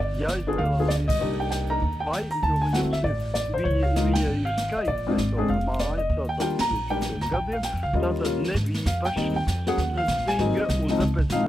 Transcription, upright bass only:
0.00 0.56 G1 medium
0.59 1.05 D2 medium
1.09 1.20 G2 medium
1.21 1.79 C2 medium
1.82 2.40 D#2 medium
2.42 3.01 D2 medium
3.04 3.62 A1 medium
3.65 4.23 C#2 medium
4.26 4.72 G#1 medium
4.75 muted upright bass stroke soft
4.87 5.16 A#1 medium
5.17 5.46 G#1 medium
5.48 6.06 F1 medium
6.10 6.56 D#2 medium
6.59 muted upright bass stroke soft
6.70 7.09 A#1 medium
7.12 7.21 D2 medium
7.22 7.31 G#1 medium
7.32 7.70 A#1 medium
7.73 7.83 F2 medium
7.84 7.93 C#2 medium
7.93 8.52 D#2 medium
8.54 8.84 G#2 medium
8.86 9.15 F2 medium
9.16 9.46 D#2 medium
9.47 9.76 F2 medium
9.77 10.07 D#2 medium
10.08 10.38 A#1 medium
10.39 10.56 G#1 medium
10.58 muted upright bass stroke soft
10.69 10.99 C2 medium
11.00 11.29 C#2 medium
11.30 11.46 A#1 medium

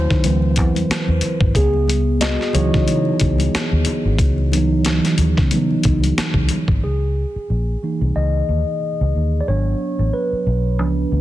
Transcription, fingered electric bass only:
0.11 0.21 D#3 medium
0.24 0.58 D2 medium
0.58 0.83 E2 medium
0.89 muted fingered electric bass stroke soft
1.08 1.19 E2 medium
1.41 1.52 G#1 medium
1.56 2.36 C#2 loud
2.55 2.69 C#2 medium
2.75 3.11 C#3 medium
3.22 3.47 C#2 medium
3.55 muted fingered electric bass stroke soft
3.72 3.83 D#2 medium
4.05 4.16 G#1 medium
4.19 4.99 C#2 loud
5.18 5.33 D#2 medium
5.38 5.75 C#3 medium
5.86 6.11 C#2 medium
6.18 muted fingered electric bass stroke soft
6.34 6.46 C#2 medium
6.69 6.80 G#1 medium
6.84 7.24 C#2 medium
7.36 muted fingered electric bass stroke soft
7.50 7.75 A#1 medium
8.01 8.12 C2 medium
8.16 8.41 C#2 medium
8.49 8.63 D#2 medium
9.01 9.11 C#2 medium
9.15 9.40 D#2 medium
9.48 9.73 G#1 medium
9.99 10.10 A1 medium
10.33 muted fingered electric bass stroke soft
10.46 10.79 B1 medium
10.79 11.04 C#2 medium
11.12 11.20 D2 medium

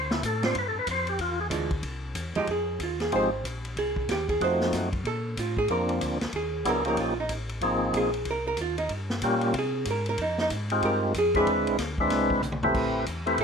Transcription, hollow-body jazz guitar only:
0.43 0.54 D3 medium
0.43 0.54 G3 medium
0.43 0.54 C4 medium
0.43 0.55 F4 medium
1.50 1.69 E3 medium
1.50 1.69 G#3 medium
1.50 1.69 D4 medium
1.50 1.70 F4 medium
2.36 2.47 F3 medium
2.36 2.47 G#3 medium
2.36 2.47 D#4 medium
2.36 2.48 G4 medium
2.51 2.80 G#4 medium
2.83 3.01 F4 soft
3.01 3.13 G#4 medium
3.16 3.44 C5 medium
3.79 4.08 G#4 medium
4.11 4.29 G4 medium
4.30 4.41 G#4 medium
4.44 4.73 C5 medium
5.07 5.36 A4 medium
5.39 5.58 F4 medium
5.58 5.70 G#4 medium
5.71 6.00 A#4 medium
6.36 6.65 G#4 medium
6.69 6.87 A#4 medium
6.88 6.99 A#4 medium
7.00 7.19 F4 medium
7.20 7.31 D#4 medium
7.97 8.26 G#4 medium
8.31 8.46 A#4 medium
8.47 8.59 A#4 medium
8.61 8.78 F4 medium
8.78 8.90 D#4 medium
9.59 9.87 G#4 medium
9.91 10.08 A#4 medium
10.09 10.20 A#4 medium
10.22 10.40 D#4 medium
10.41 10.48 D#4 medium
10.85 11.14 A#4 medium
11.18 11.36 G#4 medium
11.37 11.77 G#4 loud

